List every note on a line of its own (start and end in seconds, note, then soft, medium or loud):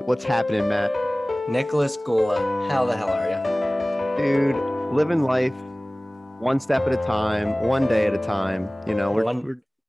0.00 2.33 G3 medium
0.00 2.34 C4 soft
0.00 2.34 E4 medium
0.00 0.25 D5 loud
0.25 0.60 C5 medium
0.60 0.78 D5 loud
0.77 0.96 C5 medium
0.94 1.31 B4 medium
1.29 2.18 A4 loud
2.18 2.37 C5 medium
2.36 3.42 G2 medium
2.36 3.08 B4 loud
3.07 3.44 E5 loud
3.45 4.50 G3 medium
3.45 4.51 B3 medium
3.45 4.53 E4 medium
3.45 3.63 D5 loud
3.62 3.80 E5 medium
3.80 3.99 D5 loud
3.99 4.17 B4 medium
4.16 4.35 C5 medium
4.35 4.54 A4 medium
4.50 6.70 G2 medium
4.50 6.71 G3 soft
4.50 6.72 B3 medium
4.50 5.66 B4 medium
4.54 6.72 E4 medium
6.76 7.81 F2 medium
6.76 7.47 C5 medium
7.45 7.64 E5 medium
7.64 7.83 C5 medium
7.82 9.15 A3 soft
7.82 9.15 E4 soft
7.82 8.90 D5 medium
8.88 9.15 C5 medium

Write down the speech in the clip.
What's happening, Matt? Nicholas Gula. How the hell are you? Dude, living life one step at a time, one day at a time. You know, we're, One- we're